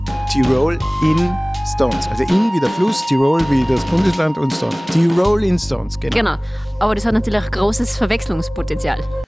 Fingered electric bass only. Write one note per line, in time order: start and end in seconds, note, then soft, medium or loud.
0.00 0.40 G1 medium
0.44 0.77 G1 loud
0.81 2.25 G1 loud
3.40 3.73 G1 loud
3.77 4.10 G1 loud
5.25 5.58 G1 loud
5.62 7.07 G1 medium
7.10 8.55 G1 medium
8.58 9.24 G1 medium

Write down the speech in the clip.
Tirol in Stones. Also in wie der Fluss, Tirol wie das Bundesland und Stones. Tirol in Stones, genau. Genau. Aber das hat natürlich auch großes Verwechslungspotenzial